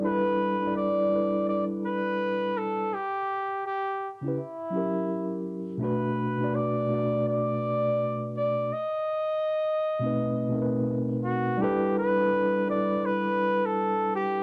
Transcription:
X:1
M:4/4
L:1/16
Q:"Swing 16ths" 1/4=83
K:G
V:1 name="Flugelhorn"
B4 d4 d2 B4 A2 | G4 G3 z E6 z2 | B4 d4 d6 d2 | ^d12 z2 F2 |
G2 B4 d2 B3 A3 G2 |]
V:2 name="Tine electric piano"
[G,DEAB]2 z [G,DEAd]2 z [G,DEAB]6 z4 | z6 z [^C,^CEGB] z2 [F,CEG^A]4- [F,CEGA] z | [B,,A,DFB]2 z [B,,A,DFd]2 z [B,,A,DFd]6 z4 | z6 z [B,,A,C^DB]2 z [B,,A,CD_B=B]4- [B,,A,CD_B=B] z |
[G,DEAB]2 z [G,DEAB]2 z [G,DEAB]6 z4 |]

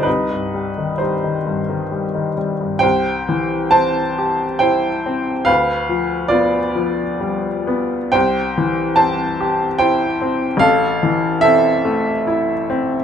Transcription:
X:1
M:3/4
L:1/16
Q:1/4=70
K:Cm
V:1 name="Upright piano"
[E=B]4 [Ec]6 z2 | [K:C] [cg]4 [ca]4 [cg]4 | [Bf]4 [Fd]8 | [cg]4 [ca]4 [cg]4 |
[Af]4 [Ae]8 |]
V:2 name="Upright piano" clef=bass
C,, G,, G, E, G, E, G,, E, G, E, G, G,, | [K:C] C,,2 E,2 C2 G2 E2 C2 | D,,2 F,2 B,2 F,2 G,2 B,2 | C,,2 E,2 C2 G2 E2 C2 |
A,,,2 E,2 C2 A,2 E2 C2 |]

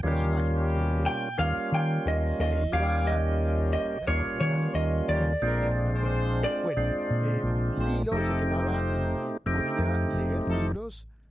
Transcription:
X:1
M:4/4
L:1/16
Q:"Swing 16ths" 1/4=89
K:Eb
V:1 name="Clean electric guitar"
z6 g2 f2 g2 e2 e2 | f2 e4 e2 _d2 d2 e2 =d2- | d6 d8- d2- | d6 z8 z2 |]
V:2 name="Horn section"
[G,_DEG]2 z [G,DEG]4 z6 z [F,DEF] z | [F,_DEF]2 z [F,DEF]4 z6 z [G,DEG] z | [B,DAB]2 z [CDAc]4 z6 z [CDAc] z | [=A,EF=A]2 z [CEFc]4 z6 z [A,EFA] z |]
V:3 name="Tonewheel organ"
[G,B,_DF]8 [G,B,DF]8 | [G,B,_DG]8 [G,B,DF]8 | [A,CDF]8 [A,CDF]8 | [=A,CEG]8 [A,CEG]8 |]
V:4 name="Fingered electric bass" clef=bass
E,,8 E,, z E,2 E,,2 E,,2 | E,,8 E,, z E,2 E,,2 E,,2 | B,,,8 B,,, z B,,2 B,,,2 B,,,2 | F,,,8 F,,, z F,,2 F,,,2 F,,,2 |]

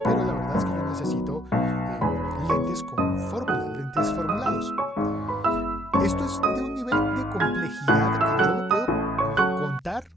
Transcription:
X:1
M:4/4
L:1/8
Q:"Swing" 1/4=122
K:E
V:1 name="Upright piano"
[FB]6 z2 | [Bgb]2 [cc']2 [dad']2 [fd'f']2 | [ee'] [dd'] [ee'] [cgc']2 [Bb] [ebe']2 | [cac']2 [dd']2 [=f_c'=f']2 [_af'_a']2 |
[ff'] [ee'] [ff'] [dad']2 [cc'] [fc'f']2 |]
V:2 name="Upright piano" clef=bass
[B,,,B,,]2 [F,,,F,,]2 [D,F,B,]2 [B,,,B,,]2 | [E,,,E,,]2 [E,G,B,]2 [F,,,F,,]2 [D,A,F]2 | [G,,,G,,]2 [G,B,E]2 [G,,,G,,]2 [G,B,E]2 | [F,,,F,,]2 [A,CF]2 [_A,,,_A,,]2 [_A,_C=F]2 |
[A,,,A,,]2 [F,CA]2 [A,,,A,,]2 [F,CA]2 |]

